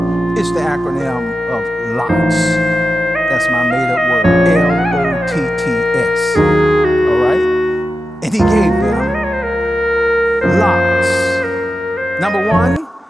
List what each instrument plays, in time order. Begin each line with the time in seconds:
Already playing: grand piano A#1 F3 C#4, clarinet F4
1.00 clarinet A#4
2.09 grand piano A1 F3 D#4 F4, clarinet C5
3.15 clarinet D#5
3.71 clarinet F5
3.97 clarinet D#5
4.24 grand piano A#1 F3 C#4 F4, clarinet C#5
4.56 clarinet D#5
4.70 clarinet F5
4.78 clarinet F#5
4.85 clarinet G#5
4.92 clarinet F#5
4.98 clarinet F5
5.04 clarinet D#5
5.12 clarinet C#5
5.22 clarinet C5
5.32 clarinet A#4
6.35 grand piano D#2 F#3 A#3 D#4, clarinet G#4
6.85 clarinet F#4
8.39 grand piano C#2 F3 A#3 F4, clarinet F4
8.70 clarinet F#4
8.82 clarinet G#4
8.92 clarinet A#4
9.00 clarinet C5
9.08 clarinet C#5
9.14 clarinet D#5
9.23 clarinet C#5
9.33 clarinet C5
9.43 clarinet A#4
10.41 grand piano F#2 F3 A#3 F4, clarinet C5
11.44 clarinet A#4
11.97 clarinet C5
12.24 clarinet D#5
12.51 grand piano F1 F2 F3 A#3 F4, clarinet C#5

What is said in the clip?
It's the acronym of LOTS. That's my made up word L O T T S. All right? And he gave them lots. Number one,